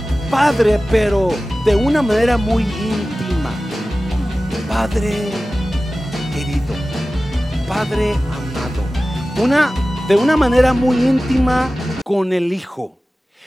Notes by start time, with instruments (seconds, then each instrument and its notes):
Already playing: tonewheel organ B3 E4 G#4 B4, lead electric guitar E5
0.08 fingered electric bass C#2, overdriven electric guitar E2 B2, kick, open hi-hat
0.21 snare
0.28 fingered electric bass B1, overdriven electric guitar E2 B2, open hi-hat
0.48 fingered electric bass C#2, overdriven electric guitar E2 C#3, snare, open hi-hat
0.68 fingered electric bass B1, overdriven electric guitar E2 B2, kick, open hi-hat
0.88 fingered electric bass E1, overdriven electric guitar E2 B2, kick, open hi-hat
1.09 fingered electric bass G#1, overdriven electric guitar E2 B2, kick, open hi-hat
1.29 fingered electric bass G#1, overdriven electric guitar E2 C#3, snare, open hi-hat
1.50 fingered electric bass B1, overdriven electric guitar E2 B2, lead electric guitar B5, kick, open hi-hat
1.69 fingered electric bass C#2, overdriven electric guitar E2 B2, lead electric guitar F#5, kick, open hi-hat
1.88 fingered electric bass B1, overdriven electric guitar E2 B2, lead electric guitar E5, open hi-hat
2.09 fingered electric bass C#2, overdriven electric guitar E2 C#3, lead electric guitar D5, snare, open hi-hat
2.29 fingered electric bass B1, overdriven electric guitar E2 B2, lead electric guitar B4, kick, open hi-hat
2.49 fingered electric bass B1, overdriven electric guitar B2 F#3, tonewheel organ B3 D#4 F#4 B4, lead electric guitar A4, kick, open hi-hat
2.69 fingered electric bass D#2, overdriven electric guitar B2 F#3, lead electric guitar F#4, open hi-hat
2.89 fingered electric bass D#2, overdriven electric guitar B2 G#3, lead electric guitar D4, snare, open hi-hat
3.10 fingered electric bass F#2, overdriven electric guitar B2 F#3, lead electric guitar D#4, open hi-hat
3.30 fingered electric bass G#2, overdriven electric guitar B2 F#3, kick, open hi-hat
3.42 snare
3.51 fingered electric bass F#2, overdriven electric guitar B2 F#3, open hi-hat
3.70 fingered electric bass A2, overdriven electric guitar B2 G#3, snare, open hi-hat
3.91 fingered electric bass F#2, overdriven electric guitar B2 F#3, kick, open hi-hat
4.10 fingered electric bass B1, overdriven electric guitar B2 F#3, kick, open hi-hat
4.30 fingered electric bass D#2, overdriven electric guitar B2 F#3, kick, open hi-hat
4.50 fingered electric bass D#2, overdriven electric guitar B2 G#3, snare, open hi-hat
4.71 fingered electric bass F#2, overdriven electric guitar B2 F#3, kick, open hi-hat
4.91 fingered electric bass G#2, overdriven electric guitar B2 F#3, kick, open hi-hat
5.11 fingered electric bass F#2, overdriven electric guitar B2 F#3, lead electric guitar D5, open hi-hat
5.31 fingered electric bass A2, overdriven electric guitar B2 G#3, snare, open hi-hat
5.52 fingered electric bass E1, overdriven electric guitar B2 F#3, lead electric guitar B4, kick, open hi-hat
5.72 fingered electric bass F#1, overdriven electric guitar F#2 C#3, tonewheel organ C#3 A#3 F#4 A#4, lead electric guitar D5, kick, open hi-hat
5.92 fingered electric bass A#1, overdriven electric guitar F#2 C#3, lead electric guitar E5, open hi-hat
6.12 fingered electric bass A#1, overdriven electric guitar F#2 D#3, lead electric guitar F#5, snare, open hi-hat
6.32 fingered electric bass C#2, overdriven electric guitar F#2 C#3, lead electric guitar F#5, open hi-hat
6.52 fingered electric bass D#2, overdriven electric guitar F#2 C#3, kick, open hi-hat
6.66 snare
6.71 fingered electric bass C#2, overdriven electric guitar F#2 C#3, lead electric guitar D5, open hi-hat
6.91 fingered electric bass E2, overdriven electric guitar F#2 D#3, snare, open hi-hat
7.12 fingered electric bass F#1, overdriven electric guitar F#2 C#3, lead electric guitar A4, kick, snare, open hi-hat
7.31 fingered electric bass E1, overdriven electric guitar E2 B2, tonewheel organ B3 E4 G#4 B4, kick, open hi-hat
7.36 lead electric guitar D5
7.53 fingered electric bass G#1, overdriven electric guitar E2 B2, lead electric guitar E5, kick, open hi-hat
7.72 fingered electric bass G#1, overdriven electric guitar E2 C#3, lead electric guitar F#5, snare, open hi-hat
7.92 fingered electric bass B1, overdriven electric guitar E2 B2, lead electric guitar B5, kick, open hi-hat
8.12 fingered electric bass C#2, overdriven electric guitar E2 B2, kick, open hi-hat
8.32 fingered electric bass B1, overdriven electric guitar E2 B2, open hi-hat
8.53 fingered electric bass C#2, overdriven electric guitar E2 C#3, snare, open hi-hat
8.74 fingered electric bass B1, overdriven electric guitar E2 B2, kick, open hi-hat
8.94 fingered electric bass B1, overdriven electric guitar B2 F#3, tonewheel organ B3 D#4 F#4 B4, lead electric guitar A5, kick, open hi-hat
9.14 fingered electric bass D#2, overdriven electric guitar B2 F#3, open hi-hat
9.34 fingered electric bass D#2, overdriven electric guitar B2 G#3, snare, open hi-hat
9.55 fingered electric bass F#2, overdriven electric guitar B2 F#3, lead electric guitar B5, open hi-hat
9.76 fingered electric bass G#2, overdriven electric guitar B2 F#3, lead electric guitar B5, kick, open hi-hat
9.95 fingered electric bass F#2, overdriven electric guitar B2 F#3, lead electric guitar B5, open hi-hat
10.16 fingered electric bass A2, overdriven electric guitar B2 G#3, snare, open hi-hat
10.36 fingered electric bass G#1, overdriven electric guitar B2 F#3, kick, open hi-hat
10.56 fingered electric bass F#1, overdriven electric guitar F#2 C#3, tonewheel organ A#3 C#4 F#4 A#4, kick, snare
10.68 snare
10.76 fingered electric bass A#1, overdriven electric guitar F#2 C#3
10.89 snare
10.96 fingered electric bass A#1, overdriven electric guitar F#2 D#3, snare
11.17 fingered electric bass C#2, overdriven electric guitar F#2 C#3, snare
11.29 snare
11.36 fingered electric bass D#2, overdriven electric guitar F#2 C#3, kick
11.48 snare
11.56 fingered electric bass C#2, overdriven electric guitar F#2 C#3, snare
11.76 fingered electric bass E2, overdriven electric guitar F#2 D#3, snare
11.89 snare
11.96 fingered electric bass A#1, overdriven electric guitar F#2 C#3, snare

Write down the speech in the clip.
padre, pero de una manera muy íntima. Padre querido. Padre amado. Una de una manera muy íntima con el Hijo.